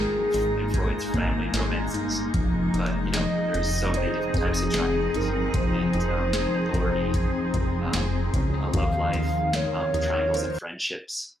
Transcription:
Already playing: G#3 A#3 D#4 G#4
0.34 G#1 D#4, closed hi-hat
0.74 G#4, kick, closed hi-hat
1.14 G#1 A#3, kick, closed hi-hat
1.54 G#1 G#4, snare, closed hi-hat
1.94 G1 D#4, closed hi-hat
2.33 F1 F3 C4 G#4, kick, closed hi-hat
2.74 F1 D#4, closed hi-hat
3.14 G#4 D#5, snare, closed hi-hat
3.54 F1 D#4, closed hi-hat
3.94 G#4 C5, closed hi-hat
4.34 F1 C4 G#4, kick, closed hi-hat
4.74 F1 G#4, snare, closed hi-hat
5.14 G1 D#4 A#4, closed hi-hat
5.54 F1 F3 C5, kick, closed hi-hat
5.93 F1 D#4, closed hi-hat
6.33 G#4, snare, closed hi-hat
6.73 F1 D#4, kick, closed hi-hat
7.14 G#4, kick, closed hi-hat
7.54 F1 C4, kick, closed hi-hat
7.93 F1 G#4, snare, closed hi-hat
8.33 C#2 C#4, kick, closed hi-hat
8.54 D#4
8.73 D#2 D#3 D#4 F4 A#4 F5, kick, closed hi-hat
9.13 D#2 D#4, closed hi-hat
9.53 A#4 C#5, snare, closed hi-hat
9.94 D#2 D#4, closed hi-hat
10.34 A#4 C5, closed hi-hat

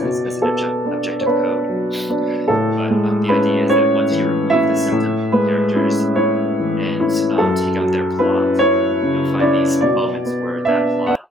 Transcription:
Already playing: D5
0.02 B2
0.42 B3 A4
0.85 B3 D4
1.21 C#5
1.26 B3 D4 B4
1.69 F#3
2.09 B3 D4
2.48 A2 A4
2.90 G#3
3.28 C#4 E4 B4
3.70 C#4 E4 C#5
4.11 E3
4.50 C#4 E4 E5
4.92 A2
5.32 G#3 B4
5.75 C#4 E4
6.16 C#4 E4 C#5
6.60 E3
7.00 C#4 E4
7.38 F#2 A4
7.80 F#3
8.19 C#4 E4 B4
8.59 C#4 E4 C#5
9.02 C#3
9.40 C#4 E4 D5
9.81 B2 D5
10.25 B3
10.65 B3 D4 E5
11.07 B3 D4 F#5

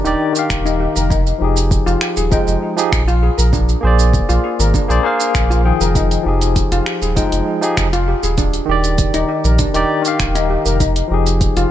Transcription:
0.04 D#1 D#3 D#4 G4 D5, shaker
0.33 D#3 G4, shaker
0.39 F5
0.50 D#1, finger snap, kick, shaker
0.65 D#4, shaker
0.80 G4
0.96 F1 A#4, shaker
1.10 D#4, kick, shaker
1.27 shaker
1.38 F1 F3 D#4 G4
1.44 G#4
1.57 shaker
1.71 kick, shaker
1.86 F1 F4, shaker
2.01 G4, finger snap
2.17 D#1 G#4, shaker
2.31 F3 G#3 D#4 G5, kick, shaker
2.48 F1, shaker
2.76 F3 D#4 G4 G#4, shaker
2.92 A#1, finger snap, kick, shaker
3.08 F4, shaker
3.23 G#4
3.38 A#1 A#4, shaker
3.53 D4, kick, shaker
3.69 shaker
3.81 A#1 A#3 G#4 C5
3.87 D5
3.99 shaker
4.14 kick, shaker
4.29 A#1 F4, shaker
4.44 G#4
4.59 G#1 A#4, shaker
4.74 D4, kick, shaker
4.88 A#1 A#3 G#4 C5 D5, shaker
5.03 A#3 G#4 C5 F5
5.20 shaker
5.35 A#1, finger snap, kick, shaker
5.50 F4, shaker
5.64 D#3 F3 G#4 G5
5.81 F1 A#4, shaker
5.95 D#4, kick, closed hi-hat, shaker
6.11 closed hi-hat, shaker
6.23 F1 F3 D#4 G4
6.28 G#4
6.41 closed hi-hat, shaker
6.56 kick, closed hi-hat, shaker
6.72 F1 F4, closed hi-hat, shaker
6.86 G4, finger snap
7.02 D#1 G#4, shaker
7.15 F3 G#3 D#4 G5, kick, closed hi-hat, shaker
7.32 F1, closed hi-hat, shaker
7.61 F3 D#4 G4 G#4, shaker
7.77 F1, finger snap, kick, closed hi-hat, shaker
7.93 F4, closed hi-hat, shaker
8.08 G4
8.23 D#1 G#4, shaker
8.38 D4, kick, closed hi-hat, shaker
8.54 closed hi-hat, shaker
8.66 D#1 D#3 G4
8.71 D5
8.84 closed hi-hat, shaker
8.98 kick, closed hi-hat, shaker
9.14 D#1 D#4, closed hi-hat, shaker
9.29 G4
9.44 A#1 A#4, shaker
9.59 D4, kick, closed hi-hat, shaker
9.73 D#1 D#3 D#4 G4 D5, closed hi-hat, shaker
10.02 D#3 G4, closed hi-hat, shaker
10.08 F5
10.20 D#1, finger snap, kick, closed hi-hat, shaker
10.35 D#4, closed hi-hat, shaker
10.50 G4
10.66 F1 A#4, shaker
10.80 D#4, kick, closed hi-hat, shaker
10.96 closed hi-hat, shaker
11.08 F1 F3 D#4
11.12 G4 G#4
11.26 closed hi-hat, shaker
11.41 kick, closed hi-hat, shaker
11.56 F1 F4, closed hi-hat, shaker

